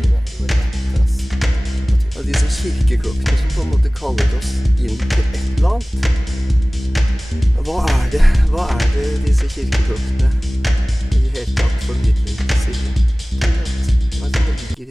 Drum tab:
HH |x-o-xxo-xxoxxxox|xxoxxxo-xxoxxxox|x-o-xxo-xxoxxxox|xxoxxxo-xxoxxxox|
TB |----------------|----------------|----------------|----------------|
CP |----x------xx---|----x-------x---|----x------xx---|----x-------x---|
BD |o---o---o---o---|o---o---o---o---|o---o---o---o---|o---o---o---o---|

HH |x-o-xxo-xxoxxxox|xxoxxxoxxxoxxxox|x-o-xxo-xxoxxxox|xxoxxxo-xxoxxxox|
TB |----------------|----------------|xxxxxxxxxxxxxxxx|xxxxxxxxxxxxxxxx|
CP |----x------xx---|-x--x-------x---|----x------xx---|----x-------x---|
BD |o---o---o---o---|o---o---o---o-o-|o---o---o---o---|o---o---o---o---|